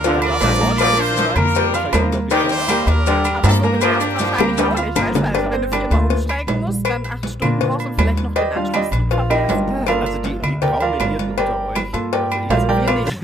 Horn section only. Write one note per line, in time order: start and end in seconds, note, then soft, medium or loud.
0.00 0.56 D4 medium
0.00 0.22 F4 medium
0.00 0.20 A#4 loud
0.23 0.76 F4 medium
0.23 0.76 A#4 medium
0.23 0.77 D5 loud
0.79 0.98 F4 medium
0.79 1.37 A#4 medium
0.79 0.98 D5 loud
0.99 1.35 F4 medium
0.99 1.37 C5 loud
1.36 2.08 D4 medium
1.36 2.08 F4 medium
1.36 1.90 A#4 loud
2.32 3.04 A#3 medium
2.32 2.87 D4 medium
2.32 2.50 G4 loud
2.51 2.88 G4 medium
2.51 2.86 C5 loud
2.89 3.60 D4 medium
2.89 3.60 G4 medium
2.89 3.46 A#4 loud
3.47 3.55 A4 loud
3.63 4.92 A#3 medium
3.63 4.92 D4 medium
3.63 4.93 G4 loud